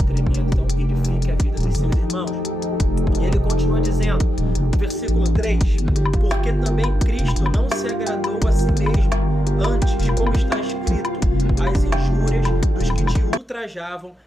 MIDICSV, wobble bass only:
0, 0, Header, 1, 2, 480
1, 0, Start_track
1, 0, Time_signature, 4, 2, 24, 8
1, 0, Tempo, 350877
1, 18296, End_track
2, 0, Start_track
2, 0, Title_t, "Wobble bass"
2, 0, Program_c, 0, 39
2, 0, Note_on_c, 0, 29, 95
2, 1898, Note_off_c, 0, 29, 0
2, 2155, Note_on_c, 0, 27, 87
2, 2377, Note_off_c, 0, 27, 0
2, 2392, Note_on_c, 0, 29, 87
2, 2616, Note_off_c, 0, 29, 0
2, 3830, Note_on_c, 0, 29, 96
2, 5738, Note_off_c, 0, 29, 0
2, 5992, Note_on_c, 0, 27, 90
2, 6216, Note_off_c, 0, 27, 0
2, 6233, Note_on_c, 0, 29, 88
2, 6456, Note_off_c, 0, 29, 0
2, 6953, Note_on_c, 0, 33, 91
2, 7659, Note_off_c, 0, 33, 0
2, 7673, Note_on_c, 0, 31, 101
2, 9580, Note_off_c, 0, 31, 0
2, 9833, Note_on_c, 0, 29, 90
2, 10056, Note_off_c, 0, 29, 0
2, 10073, Note_on_c, 0, 31, 89
2, 10296, Note_off_c, 0, 31, 0
2, 11513, Note_on_c, 0, 31, 98
2, 13420, Note_off_c, 0, 31, 0
2, 13672, Note_on_c, 0, 29, 89
2, 13895, Note_off_c, 0, 29, 0
2, 13916, Note_on_c, 0, 31, 90
2, 14138, Note_off_c, 0, 31, 0
2, 14875, Note_on_c, 0, 34, 81
2, 14995, Note_off_c, 0, 34, 0
2, 15353, Note_on_c, 0, 29, 96
2, 17260, Note_off_c, 0, 29, 0
2, 17514, Note_on_c, 0, 27, 90
2, 17737, Note_off_c, 0, 27, 0
2, 17754, Note_on_c, 0, 29, 92
2, 17976, Note_off_c, 0, 29, 0
2, 18296, End_track
0, 0, End_of_file